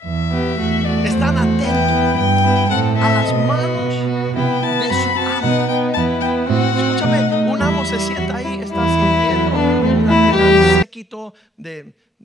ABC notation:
X:1
M:2/4
L:1/8
Q:1/4=111
K:Em
V:1 name="Violin"
e3 d | c2 g2 | g2 f e | ^d2 z2 |
g a b a | f g a g | f3 ^d | e2 z2 |
B2 A2 | A2 B2 |]
V:2 name="Violin"
z G F F | z F E E | z E A A | z F2 F |
E E F F | ^D D E E | F F ^D D | E E F E |
E3 D | C E G2 |]
V:3 name="Viola"
z B, A, A, | z A, B, B, | z B, C C | z B,2 B, |
B, B, C C | B, B, B, B, | C C A, A, | G, G, G, G, |
G, G, F, B, | A,2 G, F, |]
V:4 name="Cello" clef=bass
E,,2 E,,2 | E,,2 E,,2 | G,,2 A,,2 | B,,2 B,,2 |
C,2 F,,2 | B,,2 E,,2 | A,,2 B,,2 | E,,2 E,,2 |
E,,2 E,,2 | E,,2 E,,2 |]